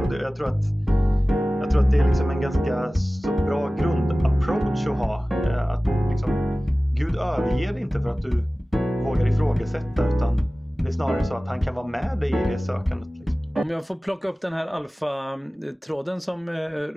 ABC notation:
X:1
M:3/4
L:1/8
Q:"Swing" 1/4=145
K:Ebdor
V:1 name="Upright piano"
z4 [E,A,DGB] z | [E,A,DGB]3 [D,G,CFA]3 | [E,A,DGB] z2 [E,A,DGB]3 | [D,G,CFA]3 [E,A,DGB]3 |
z [G,CFBd] z2 [D,G,CFA] z | [A,D_FGB] z4 [G,_CF=A_c] | [K:Bdor] z6 | [F,B,EAc]4- [F,B,EAc] z |
[E,A,DGB] z4 [A,DGce] | z4 z [F,B,EAc] | z4 z [G,CFBd] |]
V:2 name="Upright bass" clef=bass
B,,,2 A,,,2 G,,,2 | B,,,2 C,,2 =D,,2 | E,,2 G,, z F,,2 | E,,2 D,, z C,,2 |
B,,,2 =A,,,2 _A,,,2 | G,,,2 D,,2 B,,,2 | [K:Bdor] B,,,2 (3C,, B,,, A,,, D,, z | B,,,2 G,,,2 A,,,2 |
B,,,2 D,,2 E,,2 | F,,2 E,,2 D,,2 | F,,2 E,,2 D,,2 |]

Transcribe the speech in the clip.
Och det, jag, tror att, jag tror att det är liksom en ganska så bra grundapproach att ha. Eh, att liksom, Gud överger dig inte för att du vågar ifrågasätta utan det är snarare så att han kan vara med dig i det sökandet. Liksom. Om jag får plocka upp den här alfa-tråden som eh,